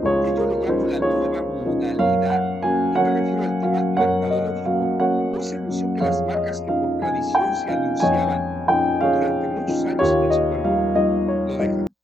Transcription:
<<
  \new Staff \with { instrumentName = "Upright piano" } { \time 6/8 \key des \lydian \tempo 4. = 61 << { des''8 bes'8 c''8 des''4 r8 | f''8 ges''8 aes''8 ges''4 f''8 | ges''8 ees''8 f''8 ges''4 r8 | f''8 ees''8 f''8 aes''8 g''8 f''8 |
aes''4 g''8 f''4 r8 | des''8 ees''8 f''8 ees''8 des''8 ees''8 | } \\ { <f' aes'>4. <f' aes'>4. | <bes' des''>4. <bes' des''>4. | <bes' des''>4. <bes' des''>4. | <aes' des''>4. r4. |
<des'' ees''>4. <aes' des''>4. | <f' g'>4. r4. | } >> }
  \new Staff \with { instrumentName = "Upright piano" } { \time 6/8 \key des \lydian <des, f des' ees'>4 <f des' ees'>8 <f des' ees'>4 <f des' ees'>8 | ges,4 <ges bes des'>8 <ges bes des'>4 <ges bes des'>8 | ges,4 <ges bes des'>8 <ges bes des'>4 <ges bes des'>8 | f,4 <f des' ees'>8 <f des' ees'>4 <f des' ees'>8 |
f,4 <f des' ees'>8 <f des' ees'>4 <f des' ees'>8 | ees,4 <f g ees'>8 <f g ees'>4 <f g ees'>8 | }
>>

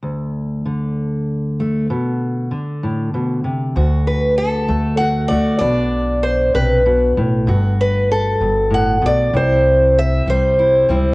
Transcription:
<<
  \new Staff \with { instrumentName = "Steel-string acoustic guitar" } { \time 6/8 \key d \mixolydian \tempo 4. = 65 r2. | r2. | r8 b'8 a'4 fis''8 d''8 | d''4 c''8 b'4 r8 |
r8 b'8 a'4 fis''8 d''8 | c''4 e''8 c''4 r8 | }
  \new Staff \with { instrumentName = "Steel-string acoustic guitar" } { \clef bass \time 6/8 \key d \mixolydian << { r2 r8 a8 | r2. | fis'4. a8 fis'8 <a fis'>8 | d'2. |
fis'2. | e'4. g8 e'8 <g c' e'>8 | } \\ { d,4 d2 | b,4 d8 a,8 b,8 c8 | d,2. | b,4. c8 b,8 a,8 |
g,4. g,8 a,8 b,8 | c2. | } >> }
  \new Staff \with { instrumentName = "Upright bass" } { \clef bass \time 6/8 \key d \mixolydian r2. | r2. | d,4. d,4 d,8 | b,,4. b,,4 b,,8 |
g,,4. g,,4 b,,8 | c,4. c,4 cis,8 | }
>>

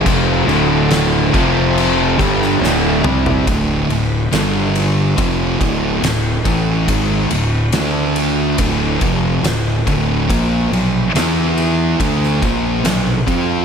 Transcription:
<<
  \new Staff \with { instrumentName = "Distorted electric guitar" } { \clef bass \time 4/4 \key d \minor \tempo 4 = 70 <f, c f>8 <d, a, d>4 <f, c f>4 <g, d g>8 <d, a, d>8 <c g c'>8 | <d, a, d>8 <d, a,>8 <g, d g>4 <f, c f>8 <d, a, d>8 <d, a,>8 <a, e a>8 | <gis, ees gis>8 <d, a,>8 <d a d'>4 <d, a, d>8 <f, c f>8 <d, a,>8 <d, a, d>8 | <bes, f bes>8 <b, fis>8 <e b e'>4 <d a d'>8 <bes, f bes>8 <b, fis>8 <f c' f'>8 | }
  \new Staff \with { instrumentName = "Distorted electric guitar" } { \clef bass \time 4/4 \key d \minor <f, c f>8 <d, a, d>4 <f, c f>4 <g, d g>8 <d, a, d>8 <c g c'>8 | <d, a, d>8 <d, a,>8 <g, d g>4 <f, c f>8 <d, a, d>8 <d, a,>8 <a, e a>8 | <gis, ees gis>8 <d, a,>8 <d a d'>4 <d, a, d>8 <f, c f>8 <d, a,>8 <d, a, d>8 | <bes, f bes>8 <b, fis>8 <e b e'>4 <d a d'>8 <bes, f bes>8 <b, fis>8 <f c' f'>8 | }
  \new Staff \with { instrumentName = "Overdriven electric guitar" } { \clef bass \time 4/4 \key d \minor <f, c f>8 <d, a, d>4 <f, c f>4 <g, d g>8 <d, a, d>8 <c g c'>8 | r1 | r1 | r1 | }
  \new Staff \with { instrumentName = "Fingered electric bass" } { \clef bass \time 4/4 \key d \minor f,,8 d,,4 f,,4 g,,8 d,,8 c,8 | d,,8 d,,8 g,,4 f,,8 d,,8 d,,8 a,,8 | gis,,8 d,,8 d,4 d,,8 f,,8 d,,8 d,,8 | bes,,8 bes,,8 e,4 d,8 bes,,8 bes,,8 f,8 | }
  \new DrumStaff \with { instrumentName = "Drums" } \drummode { \time 4/4 <cymc bd>8 cymc8 <cymc sn>8 <cymc bd>8 cymc8 <cymc bd>16 sn16 sn8 toml16 tomfh16 | <bd cymr>8 cymr8 <cymr sn>8 cymr8 <bd cymr>8 <bd cymr>8 <cymr sn>8 <bd cymr>8 | <bd cymr>8 cymr8 <cymr sn>8 cymr8 <bd cymr>8 <bd cymr>8 <cymr sn>8 <bd cymr>8 | <bd cymr>8 cymr8 <cymr sn>8 cymr8 <bd cymr>16 sn16 <bd cymr>8 <cymr sn>8 <bd cymr>8 | }
>>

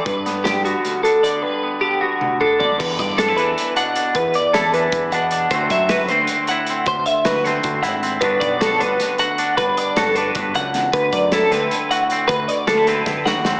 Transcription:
<<
  \new Staff \with { instrumentName = "Clean electric guitar" } { \time 7/8 \key g \major \tempo 4 = 155 b'4 g'8 fis'4 a'8 d''8 | b'4 g'8 fis'4 a'8 d''8 | b'8 d''8 a'8 b'4 fis''4 | b'8 d''8 a'8 b'4 fis''4 |
c''8 e''8 b'8 c''4 fis''4 | c''8 e''8 b'8 c''4 fis''4 | b'8 d''8 a'8 b'4 fis''4 | b'8 d''8 a'8 b'4 fis''4 |
b'8 d''8 a'8 b'4 fis''4 | b'8 d''8 a'8 b'4 fis''4 | }
  \new Staff \with { instrumentName = "Clean electric guitar" } { \time 7/8 \key g \major << { r8 b4 b4 d'4 | r8 b4 b4 d'4 | r4 d'16 e'16 d'4 d'8 d'8 | r4 e'8 d'4 d'8 d'8 |
<d a c' fis'>4 fis'8 c'4 e'8 c'8 | r4 fis'8 c'4 e'8 c'8 | <d b d' fis'>4 fis'8 d'4 fis'8 d'8 | r4 fis'8 d'2 |
r4 e'8 c'4 fis'8 c'8 | r4 d'16 e'16 c'4 fis'8 c'8 | } \\ { g,4 d4 d,4 d8 | g,4 d4 d,4 d8 | e,4. e4 b,4 | e,4. e4 b,4 |
d,4. d4 a,4 | d,4. d2 | g,4. d4 d,4 | g,2 g,8 fis,8 e,8 |
d,4. d4 a,4 | d,4. d4 a,4 | } >> }
  \new Staff \with { instrumentName = "Picked electric bass" } { \clef bass \time 7/8 \key g \major g,2 r4. | r2. r8 | e,8 g,4 e,8 r4. | e,8 r8 e,4 e,8 e,4 |
d,8 fis,4 d,8 r4. | d,8 r8 d,4 d,8 aes,,4 | g,,8 b,,4 g,,8 r4. | g,,8 r8 g,,4 g,,8 cis,4 |
d,8 fis,4 d,8 r4. | d,8 r8 d,4 d,8 ees,4 | }
  \new DrumStaff \with { instrumentName = "Drums" } \drummode { \time 7/8 <hh bd>8 <hh sn>8 <hh sn>8 hh8 hh8 hh8 hh8 | r4 r4 tommh8 toml8 tomfh8 | <cymc bd>8 <hh bd>8 <hh sn>8 hh8 hh8 hh8 hh8 | <hh bd>8 hh8 <hh sn>8 hh8 <hh bd>8 hh8 hh8 |
<hh bd>8 <hh bd sn>8 <hh sn>8 hh8 hh8 hh8 hh8 | <hh bd>8 hh8 <hh sn>8 <hh sn>8 <hh bd>8 <hh sn>8 hh8 | <hh bd>8 <hh bd>8 <hh sn>8 hh8 <hh sn>8 hh8 hh8 | <hh bd>8 hh8 <hh sn>8 hh8 <hh bd>8 hh8 <hh sn>8 |
<hh bd>8 <hh bd>8 <hh sn>8 <hh sn>8 hh8 hh8 hh8 | <hh bd>8 hh8 <hh sn>8 <hh sn>8 <bd sn>8 sn8 sn8 | }
>>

